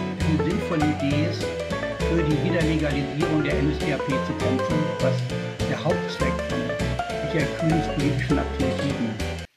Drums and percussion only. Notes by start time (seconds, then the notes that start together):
0.20 hi-hat pedal, ride
0.50 ride
0.80 hi-hat pedal, ride
0.99 ride
1.10 ride
1.40 hi-hat pedal, ride
1.59 ride
1.70 ride
2.00 hi-hat pedal, ride
2.30 ride
2.60 hi-hat pedal, ride
2.79 ride
2.90 ride
3.20 hi-hat pedal, ride
3.50 ride
3.80 hi-hat pedal, ride
4.09 ride
4.40 hi-hat pedal, ride
4.59 ride
4.70 ride
4.99 hi-hat pedal, ride
5.18 ride
5.29 ride
5.59 hi-hat pedal, ride
5.90 ride
6.20 hi-hat pedal, ride
6.39 ride
6.50 ride
6.79 hi-hat pedal, ride
6.99 ride
7.10 ride
7.40 hi-hat pedal, ride
7.59 ride
7.70 ride
7.99 hi-hat pedal, ride
8.19 ride
8.30 ride
8.60 hi-hat pedal, ride
8.70 snare
8.78 snare, ride
8.90 ride
9.20 hi-hat pedal, ride
9.38 ride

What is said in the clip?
es eine sinnvolle Idee ist, für die Wiederlegalisierung der NSDAP zu kämpfen, was der Hauptzweck von Michael Kühns politischen Aktivitäten